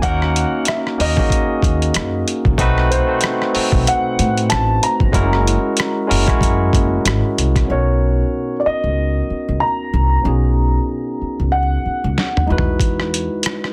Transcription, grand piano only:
0.03 F#5
0.68 E5
1.01 D#5
2.91 C5
3.88 F#5
4.50 A5
4.83 A#5
7.71 C#5
8.60 D5
8.66 D#5
9.60 A#5
11.52 F#5

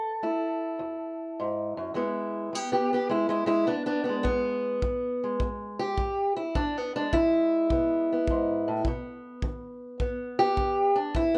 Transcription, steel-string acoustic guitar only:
Already playing: A2 A4
0.23 A3 E4
0.79 E2
1.40 G#2
1.77 F#2
1.94 E2 G#3 B3 E4
2.53 G#3 B3 G4
2.72 B3 G4
2.93 B3 G4
3.09 E2 G#3 E4
3.29 G#3 E4
3.46 G#3 E4
3.67 G#3 B3 D4
3.86 B3 D4
4.04 B3 D4
4.09 G#3
4.23 E2 B3
4.83 G#3
5.24 G#3
5.41 E2
5.79 G4
5.99 G#3
6.37 E4
6.56 E2 D4
6.77 B3
6.96 G#3 D4
7.13 E3 E4
7.71 B2 B3
8.12 B3
8.30 G#2
8.68 A2
8.86 B2 B3
9.44 D#3
10.01 F#2 B3
10.39 B3 G4
10.58 D#3
10.96 D4
11.15 A2 E4
11.34 B3

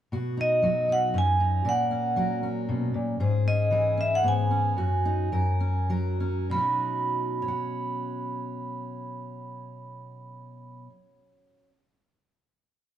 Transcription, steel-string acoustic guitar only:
0.12 B2 F#4
0.37 D#4
0.62 F#3 F#4
0.89 D#4
1.14 F#2 C#4
1.40 D#4
1.65 A#2 A#4
1.91 C#4
2.16 F#3 A#4
2.43 C#4
2.69 B2
2.94 A#2
3.20 G#2 G#4
3.47 C#4
3.71 E3 G#4
3.97 C#4
4.23 G#2 B3
4.51 C#4
4.77 F#2 F#4
5.05 D#4
5.32 F#2 A#4
5.60 C#4
5.90 F#3 A#4
6.20 C#4
6.50 B2 F#3
6.54 C#4 D#4
6.58 F#4
7.42 C#5
7.48 F#5

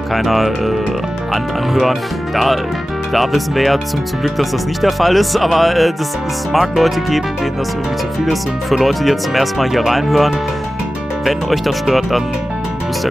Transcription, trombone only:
1.19 A#3
1.34 D4
1.81 D4
2.02 G4
2.12 F4
2.32 G4
2.64 F4
2.74 F4
2.89 G4
6.15 C4
6.46 D4
6.77 F#4
6.93 F#4
7.23 G4
7.39 F4
7.54 A#3
8.63 C4
8.93 D#4
9.25 G4
9.40 G4
9.72 D#4
9.87 D4
10.02 A4

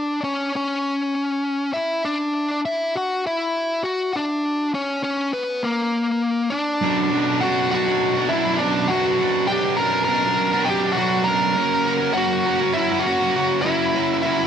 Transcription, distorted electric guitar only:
6.81 B1 F#2 B2 F#3 D4
7.11 F#2 B2 F#3 D4
7.26 B2 F#3 D4
7.42 B1 F#2 B2 F#3 D4
7.71 F#2 B2 F#3 D4
7.86 B2 F#3 D4
8.15 B2 F#3 D4
8.31 F#2 B2 F#3 D4
8.45 B2 F#3 D4
8.60 B1 F#2 B2 F#3 D4
8.91 F#2 B2 F#3 D4
9.21 B1 F#2 B2 F#3 D4
9.49 F#2 B2 F#3 D4
9.63 B2 F#3 D4
9.79 B1 F#2 B2 F#3 D4
10.08 F#2 B2 F#3 D4
10.23 B2 F#3 D4
10.52 B2 F#3 D4
10.67 F#2 B2 F#3 D4
10.82 B2 F#3 D4
10.95 B1 F#2 B2 F#3 D4
11.25 F#2 B2 F#3 D4
11.56 F#2 C#3 F#3 A#3 C#4 F#4
11.85 F#3 A#3 C#4 F#4
12.00 F#3 A#3 C#4 F#4
12.14 F#2 C#3 F#3 A#3 C#4 F#4
12.45 F#3 A#3 C#4 F#4
12.60 F#3 A#3 C#4 F#4
12.90 F#3 A#3 C#4 F#4
13.06 F#3 A#3 C#4 F#4
13.21 F#3 A#3 C#4 F#4
13.35 F#2 C#3 F#3 A#3 C#4 F#4
13.64 F#3 A#3 C#4 F#4
13.94 F#2 C#3 F#3 A#3 C#4 F#4
14.24 F#3 A#3 C#4 F#4
14.38 F#3 A#3 C#4 F#4

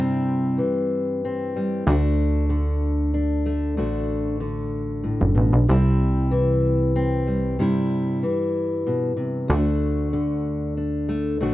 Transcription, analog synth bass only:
Already playing: G2
1.87 D2
3.79 A1
5.21 F#1
5.38 A1
5.53 B1
5.69 C2
7.59 G2
9.50 D2
11.40 A1

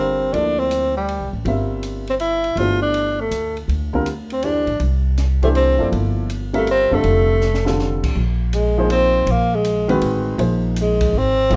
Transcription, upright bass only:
Already playing: G1
0.33 D2
1.21 C2
1.33 A1
1.45 G1
2.56 G1
3.31 D2
3.68 D2
4.67 A1
4.80 C2
5.79 F#1
5.92 G1
6.91 F#1
7.04 F1
8.03 A1
8.15 A#1
9.26 A#1
10.01 A1
10.38 A#1
11.13 G#1
11.50 A#1

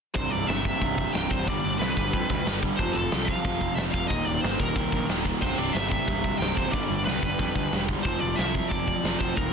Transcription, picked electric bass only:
0.16 C1
0.32 C1
0.49 G1
0.82 C1
1.15 C1
1.31 C1
1.47 G1
1.64 G1
1.80 C2
1.97 G1
2.14 F2
2.30 D2
2.47 G1
2.79 F1
2.96 F1
3.12 C2
3.45 F1
3.77 F1
3.94 F1
4.11 D#1
4.27 D#1
4.44 G1
4.60 D#1
4.76 C2
4.93 A#1
5.09 D#1
5.42 C1
5.58 C1
5.75 G1
6.08 C1
6.40 C1
6.57 C1
6.74 G1
6.90 G1
7.06 C2
7.23 G1
7.39 F2
7.55 D2
7.72 E1
8.05 F1
8.22 F1
8.39 C2
8.71 F1
9.04 F1
9.21 F1
9.38 D#1

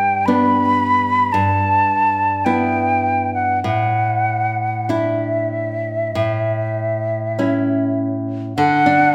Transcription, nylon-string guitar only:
Already playing: G2
0.28 B3 D4
1.34 G2
2.46 B3 E4
3.64 A2
4.89 D4 E4
6.15 A2
7.39 C#4 E4
8.58 D3
8.86 D4

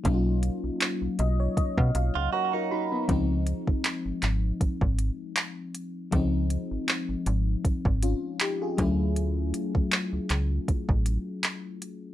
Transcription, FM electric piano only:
0.04 F#3 A#3 C#4 D#4
0.14 F4
1.19 D#5
1.40 C#5
1.57 D#5
1.78 F5
1.95 F5
2.16 F#5
2.33 A#4 C#5 A#5
2.54 F#4 A#4
2.71 D#4 F#4 B5
2.92 B3 D#4
3.08 F3 G#3 C4 D#4
6.11 F3 G#3 C4 D#4
8.03 C#4 F4
8.41 D#4 G4
8.62 F4 G#4
8.77 F#3 A3 C#4 E4

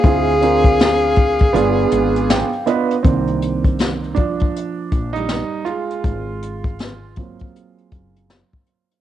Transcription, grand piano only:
0.04 C4 E4 F4 G#4
0.41 C4 D4 F4 A#4
1.53 B3 D4 F4 G#4
2.30 G5
2.66 B3 D4 F4 B4 D#5
3.03 D#3 A#3 C4 D4
4.15 F3 D4
5.13 G3 D#4
5.65 G#3 F4
7.17 F#3 A#3 C4 F4

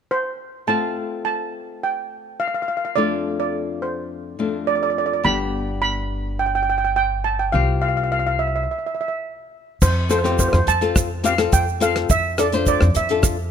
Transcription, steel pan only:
0.11 C5
0.68 A5
1.25 A5
1.83 G5
2.40 F5
2.48 F5
2.54 F5
2.62 F5
2.68 F5
2.77 F5
2.85 F5
2.96 D5
3.40 D5
3.82 C5
4.67 D5
4.75 D5
4.83 D5
4.90 D5
4.98 D5
5.06 D5
5.13 D5
5.25 B5
5.82 B5
6.39 G5
6.46 G5
6.55 G5
6.63 G5
6.70 G5
6.78 G5
6.85 G5
6.96 G5
7.24 A5
7.39 G5
7.52 F5
7.82 F5
7.89 F5
7.97 F5
8.04 F5
8.12 F5
8.19 F5
8.27 F5
8.39 E5
8.47 E5
8.56 E5
8.64 E5
8.71 E5
8.79 E5
8.86 E5
8.95 E5
9.01 E5
9.08 E5
9.82 C5
10.11 C5
10.19 C5
10.25 C5
10.32 C5
10.40 C5
10.48 C5
10.55 C5
10.68 A5
11.26 F5
11.53 G5
11.82 F5
12.11 E5
12.40 D5
12.68 D5
12.97 E5

